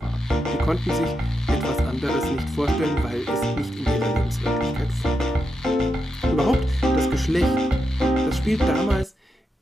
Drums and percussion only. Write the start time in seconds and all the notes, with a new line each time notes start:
0.01 bombo rim, high conga, long guiro
0.30 bombo low, bombo rim, high conga, short guiro
0.45 bombo rim, short guiro
0.60 bombo low, bombo rim, high conga, long guiro
0.89 bombo rim, high conga, short guiro
1.03 bombo rim, short guiro
1.19 bombo rim, high conga, long guiro
1.49 bombo low, bombo rim, high conga, short guiro
1.63 bombo rim, short guiro
1.78 bombo low, bombo rim, high conga, long guiro
2.09 bombo rim, high conga, short guiro
2.23 bombo rim, short guiro
2.38 bombo rim, high conga, long guiro
2.68 bombo low, bombo rim, high conga, short guiro
2.82 bombo rim, short guiro
2.97 bombo low, bombo rim, high conga, long guiro
3.27 bombo rim, high conga, short guiro
3.42 bombo rim, short guiro
3.57 bombo rim, long guiro
3.86 bombo low, bombo rim, high conga, short guiro
4.02 bombo rim, short guiro
4.16 bombo low, bombo rim, high conga, long guiro
4.46 bombo rim, high conga, short guiro
4.61 bombo rim, short guiro
4.76 bombo rim, high conga, long guiro
5.05 bombo low, bombo rim, high conga, short guiro
5.20 bombo rim, short guiro
5.35 bombo low, bombo rim, high conga, long guiro
5.64 bombo rim, high conga, short guiro
5.79 bombo rim, short guiro
5.94 bombo rim, high conga, long guiro
6.23 bombo low, bombo rim, high conga, short guiro
6.38 bombo rim, short guiro
6.53 bombo low, bombo rim, cowbell, high conga, long guiro
6.83 bombo rim, high conga, short guiro
6.98 bombo rim, short guiro
7.12 bombo rim, cowbell, high conga, low conga, long guiro
7.42 bombo low, bombo rim, high conga, low timbale, short guiro
7.57 bombo rim, short guiro
7.71 bombo low, bombo rim, cowbell, high conga, long guiro
8.01 bombo rim, high conga, short guiro
8.16 bombo rim, short guiro
8.31 bombo rim, cowbell, high conga, low conga, long guiro
8.61 bombo low, bombo rim, high conga, short guiro
8.75 bombo rim, short guiro
8.90 bombo low, bombo rim, cowbell, high conga, low conga, long guiro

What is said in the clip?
war. Die konnten sich etwas anderes nicht vorstellen, weil es nicht in ihrer Lebenswirklichkeit vorkam. Überhaupt das Geschlecht, das spielt damals